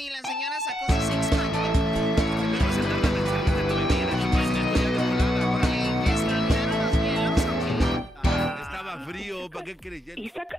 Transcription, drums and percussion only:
0.89 kick loud
0.89 closed hi-hat medium
1.11 closed hi-hat medium
1.32 kick loud
1.32 snare loud
1.32 closed hi-hat medium
1.54 closed hi-hat medium
1.74 kick loud
1.74 closed hi-hat loud
1.96 closed hi-hat medium
2.17 kick loud
2.17 snare loud
2.17 closed hi-hat medium
2.38 closed hi-hat medium
2.60 kick loud
2.60 closed hi-hat medium
2.82 closed hi-hat medium
3.04 kick loud
3.04 snare loud
3.04 closed hi-hat medium
3.26 closed hi-hat medium
3.47 kick loud
3.47 closed hi-hat medium
3.69 closed hi-hat medium
3.90 kick loud
3.90 snare loud
3.90 closed hi-hat medium
4.11 closed hi-hat medium
4.32 kick loud
4.32 closed hi-hat medium
4.54 closed hi-hat medium
4.75 kick loud
4.75 snare loud
4.75 closed hi-hat medium
4.98 closed hi-hat medium
5.20 kick loud
5.20 closed hi-hat loud
5.41 closed hi-hat medium
5.63 kick loud
5.63 snare loud
5.63 closed hi-hat loud
5.84 closed hi-hat medium
6.06 kick loud
6.06 closed hi-hat medium
6.29 closed hi-hat medium
6.50 kick loud
6.50 snare loud
6.50 closed hi-hat medium
6.72 closed hi-hat medium
6.93 kick loud
6.93 closed hi-hat medium
7.16 closed hi-hat medium
7.37 kick loud
7.37 snare loud
7.37 closed hi-hat medium
7.59 snare medium
7.70 floor tom medium
7.80 kick loud
7.80 snare medium
8.24 kick loud
8.24 crash medium

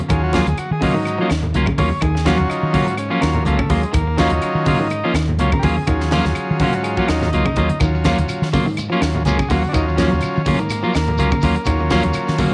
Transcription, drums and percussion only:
0.09 kick medium
0.09 closed hi-hat medium
0.09 low conga medium
0.09 claves medium
0.33 kick medium
0.33 snare medium
0.33 closed hi-hat medium
0.33 high conga medium
0.46 closed hi-hat medium
0.46 high conga medium
0.57 closed hi-hat medium
0.57 claves medium
0.82 kick medium
0.82 open hi-hat medium
0.82 high conga medium
1.05 closed hi-hat medium
1.05 claves medium
1.30 snare medium
1.30 closed hi-hat soft
1.30 claves medium
1.43 low conga medium
1.54 closed hi-hat medium
1.54 high conga medium
1.66 kick medium
1.66 high conga medium
1.66 low conga medium
1.66 claves medium
1.78 kick medium
1.78 open hi-hat medium
1.78 high conga medium
1.90 high conga medium
2.01 kick medium
2.01 closed hi-hat medium
2.01 low conga medium
2.01 claves medium
2.16 snare soft
2.26 kick medium
2.26 snare medium
2.26 closed hi-hat soft
2.26 high conga medium
2.39 high conga medium
2.50 closed hi-hat medium
2.50 claves medium
2.74 kick medium
2.74 open hi-hat medium
2.74 high conga medium
2.88 closed hi-hat soft
2.97 closed hi-hat medium
2.97 claves medium
3.22 snare medium
3.22 closed hi-hat medium
3.22 claves medium
3.35 low conga medium
3.45 closed hi-hat medium
3.45 high conga medium
3.59 kick medium
3.59 high conga medium
3.59 low conga medium
3.59 claves medium
3.69 kick medium
3.69 open hi-hat medium
3.69 high conga medium
3.83 closed hi-hat medium
3.94 kick medium
3.94 closed hi-hat medium
3.94 low conga medium
3.94 claves medium
4.18 kick medium
4.18 snare medium
4.18 closed hi-hat medium
4.18 high conga medium
4.30 closed hi-hat medium
4.30 high conga medium
4.42 closed hi-hat medium
4.42 claves medium
4.66 kick medium
4.66 open hi-hat medium
4.66 high conga medium
4.90 closed hi-hat medium
4.90 claves medium
5.14 snare medium
5.14 closed hi-hat soft
5.14 claves medium
5.29 low conga medium
5.39 closed hi-hat medium
5.39 high conga medium
5.52 kick medium
5.52 high conga medium
5.52 low conga medium
5.52 claves medium
5.63 kick medium
5.63 open hi-hat medium
5.63 high conga medium
5.77 high conga medium
5.87 kick medium
5.87 closed hi-hat medium
5.87 low conga medium
5.87 claves medium
6.00 snare soft
6.11 snare medium
6.11 closed hi-hat soft
6.11 high conga medium
6.25 snare soft
6.25 high conga medium
6.35 closed hi-hat medium
6.35 claves medium
6.59 kick medium
6.59 open hi-hat medium
6.59 high conga medium
6.73 closed hi-hat soft
6.84 closed hi-hat medium
6.84 claves medium
6.97 kick medium
7.08 snare medium
7.08 closed hi-hat soft
7.08 claves medium
7.21 snare soft
7.21 low conga medium
7.33 closed hi-hat medium
7.33 high conga medium
7.46 kick medium
7.46 high conga medium
7.46 claves medium
7.56 kick medium
7.56 closed hi-hat medium
7.56 high conga medium
7.69 closed hi-hat medium
7.69 high conga medium
7.80 kick medium
7.80 closed hi-hat medium
7.80 low conga medium
7.80 claves medium
7.80 shekere medium
7.94 shekere soft
8.04 kick medium
8.04 snare medium
8.04 closed hi-hat medium
8.04 high conga medium
8.04 shekere medium
8.18 closed hi-hat medium
8.18 high conga medium
8.18 shekere soft
8.28 closed hi-hat medium
8.28 claves medium
8.28 shekere medium
8.42 snare soft
8.42 shekere soft
8.53 kick medium
8.53 open hi-hat medium
8.53 high conga medium
8.53 shekere medium
8.68 shekere soft
8.77 closed hi-hat medium
8.77 claves medium
8.77 shekere medium
8.92 shekere soft
9.02 snare medium
9.02 closed hi-hat medium
9.02 claves medium
9.02 shekere medium
9.15 low conga medium
9.15 shekere soft
9.25 closed hi-hat medium
9.25 high conga medium
9.25 shekere medium
9.39 kick medium
9.39 high conga medium
9.39 claves medium
9.39 shekere soft
9.50 kick medium
9.50 open hi-hat medium
9.50 high conga medium
9.50 shekere medium
9.64 high conga medium
9.64 shekere soft
9.74 kick medium
9.74 closed hi-hat medium
9.74 low conga medium
9.74 claves medium
9.74 shekere medium
9.88 shekere soft
9.98 kick medium
9.98 snare medium
9.98 closed hi-hat soft
9.98 high conga medium
9.98 shekere medium
10.12 high conga medium
10.12 shekere soft
10.21 closed hi-hat medium
10.21 claves medium
10.21 shekere medium
10.36 shekere soft
10.45 kick medium
10.45 open hi-hat medium
10.45 high conga medium
10.45 shekere medium
10.59 closed hi-hat soft
10.59 shekere soft
10.70 closed hi-hat medium
10.70 claves medium
10.70 shekere medium
10.83 shekere soft
10.94 snare medium
10.94 closed hi-hat soft
10.94 claves medium
10.94 shekere medium
11.07 low conga medium
11.07 shekere soft
11.18 closed hi-hat medium
11.18 high conga medium
11.18 shekere medium
11.30 kick medium
11.30 high conga medium
11.30 claves medium
11.30 shekere soft
11.41 kick medium
11.41 open hi-hat medium
11.41 high conga medium
11.41 shekere medium
11.55 closed hi-hat medium
11.55 shekere soft
11.65 kick medium
11.65 closed hi-hat medium
11.65 low conga medium
11.65 claves medium
11.65 shekere medium
11.79 shekere soft
11.90 kick medium
11.90 snare medium
11.90 closed hi-hat soft
11.90 high conga medium
11.90 shekere medium
12.02 closed hi-hat medium
12.02 high conga medium
12.02 shekere soft
12.13 closed hi-hat medium
12.13 claves medium
12.13 shekere medium
12.27 snare soft
12.27 shekere soft
12.38 kick medium
12.38 open hi-hat medium
12.38 high conga medium
12.38 shekere medium

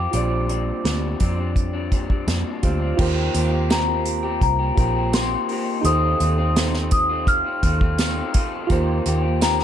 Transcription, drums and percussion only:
0.13 closed hi-hat medium
0.49 closed hi-hat medium
0.85 snare loud
0.85 closed hi-hat medium
1.20 kick medium
1.20 closed hi-hat medium
1.56 kick medium
1.56 closed hi-hat medium
1.92 kick medium
1.92 closed hi-hat medium
2.10 kick medium
2.28 snare loud
2.28 closed hi-hat medium
2.63 kick medium
2.63 closed hi-hat medium
2.99 kick loud
2.99 crash loud
3.35 closed hi-hat medium
3.70 snare loud
3.70 closed hi-hat medium
3.70 tambourine medium
4.05 closed hi-hat medium
4.41 kick medium
4.41 closed hi-hat medium
4.77 kick medium
4.77 closed hi-hat medium
5.13 snare loud
5.13 closed hi-hat medium
5.13 tambourine loud
5.49 open hi-hat medium
5.85 closed hi-hat medium
6.20 closed hi-hat medium
6.56 snare loud
6.56 closed hi-hat medium
6.56 tambourine medium
6.73 snare soft
6.91 kick medium
6.91 closed hi-hat medium
7.27 kick medium
7.27 closed hi-hat medium
7.63 kick medium
7.63 closed hi-hat medium
7.81 kick medium
7.98 snare loud
7.98 closed hi-hat medium
7.98 tambourine medium
8.34 kick medium
8.34 closed hi-hat medium
8.70 kick medium
8.70 closed hi-hat medium
9.06 closed hi-hat medium
9.41 snare loud
9.41 closed hi-hat medium
9.41 tambourine medium
9.59 snare soft

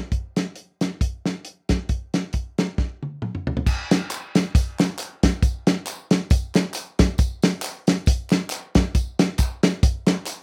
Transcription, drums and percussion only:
0.12 kick medium
0.12 closed hi-hat medium
0.36 snare medium
0.36 closed hi-hat medium
0.56 closed hi-hat medium
0.81 snare medium
0.81 closed hi-hat medium
1.01 kick loud
1.01 closed hi-hat medium
1.26 snare medium
1.26 closed hi-hat medium
1.45 closed hi-hat medium
1.69 kick medium
1.69 snare loud
1.69 closed hi-hat medium
1.89 kick medium
1.89 closed hi-hat medium
2.14 snare medium
2.14 closed hi-hat medium
2.33 kick medium
2.33 closed hi-hat medium
2.58 snare loud
2.58 closed hi-hat medium
2.78 kick loud
2.78 snare soft
3.03 high tom soft
3.22 mid tom medium
3.35 mid tom medium
3.47 floor tom medium
3.57 floor tom medium
3.66 kick medium
3.66 crash medium
3.66 tambourine medium
3.91 snare loud
3.91 closed hi-hat medium
3.91 tambourine medium
4.10 clap loud
4.10 closed hi-hat medium
4.10 tambourine loud
4.35 snare loud
4.35 closed hi-hat medium
4.35 tambourine medium
4.55 kick loud
4.55 closed hi-hat loud
4.55 tambourine medium
4.80 snare loud
4.80 clap medium
4.80 closed hi-hat medium
4.80 tambourine medium
4.99 clap loud
4.99 closed hi-hat medium
4.99 tambourine medium
5.23 kick loud
5.23 snare loud
5.23 closed hi-hat medium
5.23 tambourine medium
5.42 kick loud
5.42 closed hi-hat medium
5.42 tambourine medium
5.67 snare loud
5.67 closed hi-hat medium
5.67 tambourine medium
5.86 clap loud
5.86 closed hi-hat medium
5.86 tambourine loud
6.11 snare loud
6.11 closed hi-hat medium
6.11 tambourine medium
6.30 kick loud
6.30 closed hi-hat loud
6.30 tambourine medium
6.55 snare loud
6.55 clap medium
6.55 closed hi-hat medium
6.55 tambourine medium
6.74 clap medium
6.74 closed hi-hat medium
6.74 tambourine medium
6.99 kick loud
6.99 snare loud
6.99 closed hi-hat medium
6.99 tambourine medium
7.18 kick loud
7.18 closed hi-hat medium
7.18 tambourine medium
7.42 snare loud
7.42 closed hi-hat medium
7.42 tambourine medium
7.62 clap loud
7.62 closed hi-hat medium
7.62 tambourine loud
7.87 snare loud
7.87 closed hi-hat medium
7.87 tambourine medium
8.06 kick loud
8.06 closed hi-hat loud
8.06 tambourine medium
8.30 snare loud
8.30 clap medium
8.30 closed hi-hat medium
8.30 tambourine medium
8.50 clap loud
8.50 closed hi-hat loud
8.50 tambourine medium
8.75 kick loud
8.75 snare loud
8.75 closed hi-hat medium
8.75 tambourine soft
8.95 kick loud
8.95 closed hi-hat medium
8.95 tambourine medium
9.19 snare loud
9.19 closed hi-hat medium
9.19 tambourine medium
9.38 kick loud
9.38 clap loud
9.38 closed hi-hat medium
9.38 tambourine loud
9.63 snare loud
9.63 closed hi-hat medium
9.63 tambourine medium
9.83 kick loud
9.83 closed hi-hat loud
9.83 tambourine medium
10.07 snare loud
10.07 clap medium
10.07 closed hi-hat medium
10.07 tambourine medium
10.26 clap medium
10.26 closed hi-hat loud
10.26 tambourine medium

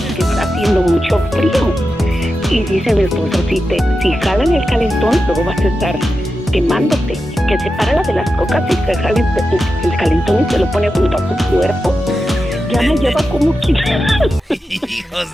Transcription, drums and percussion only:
0.09 snare medium
0.21 kick loud
0.21 closed hi-hat medium
0.21 crash loud
0.43 closed hi-hat medium
0.65 kick loud
0.65 snare loud
0.65 clap medium
0.65 closed hi-hat medium
0.88 closed hi-hat medium
1.10 kick loud
1.10 closed hi-hat medium
1.32 closed hi-hat medium
1.55 kick loud
1.55 snare loud
1.55 clap medium
1.55 closed hi-hat medium
1.77 closed hi-hat medium
2.00 kick loud
2.00 closed hi-hat medium
2.22 closed hi-hat medium
2.44 kick loud
2.44 snare loud
2.44 clap medium
2.44 closed hi-hat medium
2.67 closed hi-hat medium
2.89 kick loud
2.89 closed hi-hat medium
3.11 closed hi-hat medium
3.34 kick loud
3.34 snare loud
3.34 clap loud
3.34 closed hi-hat medium
3.56 closed hi-hat medium
3.79 kick loud
3.79 closed hi-hat medium
4.01 closed hi-hat medium
4.23 kick loud
4.23 snare loud
4.23 clap medium
4.23 closed hi-hat medium
4.46 closed hi-hat medium
4.68 kick loud
4.68 closed hi-hat medium
4.90 closed hi-hat medium
5.13 kick loud
5.13 snare loud
5.13 clap loud
5.13 closed hi-hat medium
5.35 closed hi-hat medium
5.58 kick loud
5.58 closed hi-hat medium
5.80 closed hi-hat medium
6.02 kick loud
6.02 snare loud
6.02 clap medium
6.02 closed hi-hat medium
6.25 closed hi-hat medium
6.47 kick loud
6.47 closed hi-hat medium
6.70 closed hi-hat medium
6.92 kick loud
6.92 snare loud
6.92 clap loud
6.92 closed hi-hat medium
7.14 open hi-hat medium
7.37 kick loud
7.37 closed hi-hat medium
7.60 closed hi-hat medium
7.82 kick loud
7.82 snare loud
7.82 clap medium
7.82 closed hi-hat medium
8.04 closed hi-hat medium
8.26 kick loud
8.26 closed hi-hat medium
8.49 closed hi-hat medium
8.71 kick loud
8.71 snare loud
8.71 clap loud
8.71 closed hi-hat medium
8.94 closed hi-hat medium
9.16 kick loud
9.16 closed hi-hat medium
9.39 closed hi-hat medium
9.61 kick loud
9.61 snare loud
9.61 clap medium
9.61 closed hi-hat medium
9.83 closed hi-hat medium
10.05 kick loud
10.05 closed hi-hat medium
10.28 closed hi-hat medium
10.50 kick loud
10.50 snare loud
10.50 clap loud
10.50 closed hi-hat medium
10.73 closed hi-hat medium
10.95 kick loud
10.95 closed hi-hat medium
11.18 closed hi-hat medium
11.40 kick loud
11.40 snare loud
11.40 clap medium
11.40 closed hi-hat medium
11.62 closed hi-hat medium
11.84 kick loud
11.84 closed hi-hat medium
12.07 closed hi-hat medium
12.29 kick loud
12.29 snare loud
12.29 clap loud
12.29 closed hi-hat medium
12.52 closed hi-hat medium
12.74 kick loud
12.74 closed hi-hat medium
12.97 closed hi-hat medium
13.19 kick loud
13.19 snare loud
13.19 clap medium
13.19 closed hi-hat medium
13.41 closed hi-hat medium
13.64 kick loud
13.64 closed hi-hat medium
13.64 high tom medium
13.86 closed hi-hat medium
13.86 mid tom medium
13.97 mid tom medium
14.09 kick loud
14.09 closed hi-hat medium
14.09 mid tom medium
14.31 floor tom loud
14.31 open hi-hat medium

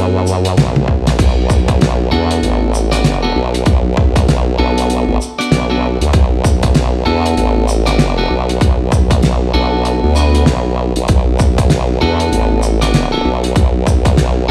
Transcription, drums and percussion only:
0.27 shaker medium
0.45 closed hi-hat medium
0.57 snare loud
0.57 closed hi-hat medium
0.57 high tom medium
0.76 high tom medium
0.88 kick medium
1.07 snare medium
1.07 closed hi-hat medium
1.19 kick loud
1.19 closed hi-hat medium
1.19 crash medium
1.50 kick loud
1.50 shaker medium
1.68 kick loud
1.68 closed hi-hat medium
1.81 snare loud
1.81 closed hi-hat medium
2.12 cross-stick soft
2.31 closed hi-hat medium
2.43 closed hi-hat medium
2.74 shaker medium
2.92 snare soft
2.92 closed hi-hat medium
3.04 snare loud
3.04 closed hi-hat medium
3.54 cross-stick soft
3.54 closed hi-hat medium
3.66 kick loud
3.66 closed hi-hat medium
3.97 kick loud
4.16 kick loud
4.16 closed hi-hat medium
4.28 snare loud
4.28 closed hi-hat medium
4.78 closed hi-hat medium
4.90 closed hi-hat medium
5.21 shaker medium
5.41 closed hi-hat medium
5.52 snare loud
5.52 closed hi-hat medium
6.01 closed hi-hat medium
6.13 kick loud
6.13 closed hi-hat medium
6.44 kick loud
6.44 shaker medium
6.63 kick loud
6.63 closed hi-hat medium
6.75 snare loud
6.75 closed hi-hat medium
7.07 cross-stick soft
7.26 closed hi-hat medium
7.37 closed hi-hat medium
7.68 shaker medium
7.87 snare soft
7.87 closed hi-hat medium
7.99 snare loud
7.99 closed hi-hat medium
8.49 cross-stick soft
8.49 closed hi-hat medium
8.61 kick loud
8.61 closed hi-hat medium
8.92 kick loud
8.92 shaker medium
9.11 kick loud
9.11 closed hi-hat medium
9.23 snare loud
9.23 closed hi-hat medium
9.85 closed hi-hat medium
10.16 shaker medium
10.35 closed hi-hat medium
10.46 snare loud
10.46 closed hi-hat medium
10.96 closed hi-hat medium
11.08 kick loud
11.08 closed hi-hat medium
11.39 kick loud
11.39 shaker medium
11.58 kick loud
11.58 closed hi-hat medium
11.70 snare loud
11.70 closed hi-hat medium
12.02 cross-stick soft
12.20 closed hi-hat medium
12.33 closed hi-hat medium
12.63 shaker medium
12.82 snare soft
12.82 closed hi-hat medium
12.94 snare loud
12.94 closed hi-hat medium
13.44 cross-stick soft
13.44 closed hi-hat medium
13.56 kick loud
13.56 closed hi-hat medium
13.87 kick loud
13.87 shaker medium
14.05 kick loud
14.05 closed hi-hat medium
14.17 snare loud
14.17 closed hi-hat medium

